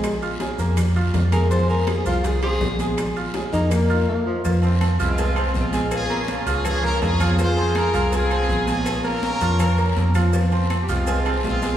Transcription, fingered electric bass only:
X:1
M:4/4
L:1/8
Q:1/4=163
K:Fm
V:1 name="Fingered electric bass" clef=bass
B,,,3 F,,3 F,,2- | F,,3 C,,3 B,,,2- | B,,,3 F,,3 z2 | F,,3 C,,3 B,,,2- |
B,,,3 D,,3 F,,2- | F,,3 C,,3 B,,,2- | B,,,3 F,,3 F,,2- | F,,3 C,,3 B,,,2 |]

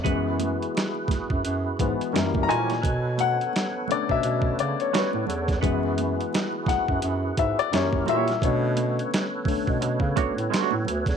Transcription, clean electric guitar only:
X:1
M:4/4
L:1/8
Q:"Swing 16ths" 1/4=86
K:Bdor
V:1 name="Clean electric guitar"
z6 z [^A,E=Gc] | z6 [A,DFc] z | z6 z [^A,E=Gc] | z4 z [A,DFc] [A,DFc] z |]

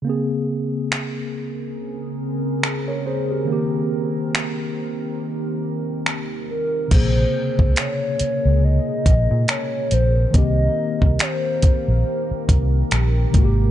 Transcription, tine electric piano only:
X:1
M:4/4
L:1/16
Q:"Swing 16ths" 1/4=70
K:Bbdor
V:1 name="Tine electric piano"
z12 z [Bd] [Ac] [GB]- | [GB] z12 z3 | z16 | z16 |]
V:2 name="Tine electric piano"
[D,B,CA]16 | [E,B,CG]12- [E,B,CG]2 z2 | [C,D,B,A]16 | [E,B,CG]12- [E,B,CG]2 [C,A,B,_G=G]2 |]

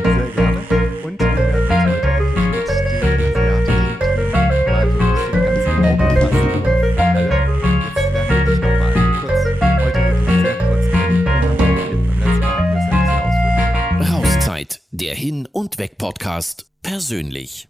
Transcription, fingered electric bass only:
X:1
M:4/4
L:1/8
Q:1/4=182
K:Bbm
V:1 name="Fingered electric bass" clef=bass
B,,, z B,,, z B,,, z2 B,,, | B,,,2 F,,2 D,,2 A,,, z | G,,,2 D,,2 B,,,2 B,,, z | G,,,2 D,,2 B,,,2 B,,, z |
A,,,2 E,,2 C,,2 C,, z | B,,,2 F,,2 D,,2 D,, z | G,,,2 D,,2 B,,,2 B,,, z | G,,,2 D,,2 B,,,2 F,, z |
B,,,2 F,,2 D,,2 D,, z | B,,,4 F,,2 D,,2 | B,,,4 F,,2 D,,2 |]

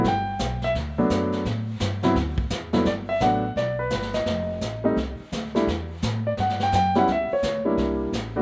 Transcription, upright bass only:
X:1
M:4/4
L:1/8
Q:"Swing" 1/4=171
K:G
V:1 name="Upright bass" clef=bass
G,,,2 B,,,2 D,,2 F,,2 | A,,2 G,,2 D,,2 E,,2 | G,,,2 A,,,2 B,,,2 G,,,2 | =F,,,2 A,,,2 C,, z D,,2 |
E,,2 A,,2 G,,2 F,,2 | ^C,, z D,,2 =C,,2 A,,,2 |]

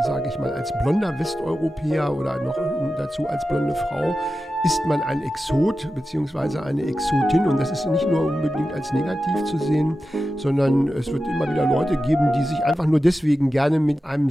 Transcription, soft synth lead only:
X:1
M:4/4
L:1/16
Q:1/4=113
K:Abmix
V:1 name="Soft synth lead"
e3 f3 a6 z4 | d2 e6 f4 f2 =a2 | =a12- a2 z2 | z4 a2 g2 e3 d3 e2 |
a12 z4 | z4 a2 g2 e3 f3 f2 |]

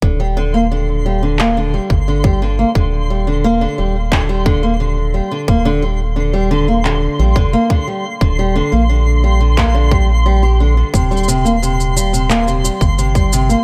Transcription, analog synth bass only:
X:1
M:4/4
L:1/16
Q:1/4=88
K:Eb
V:1 name="Analog synth bass" clef=bass
E,,,8- E,,,2 z G,,,4 z | E,,,4- E,,, z E,,,8 z2 | E,,,8- E,,, z B,,, F,,, z4 | E,,,2 z B,,,12 z |
E,,,8- E,,,2 z G,,,4 z |]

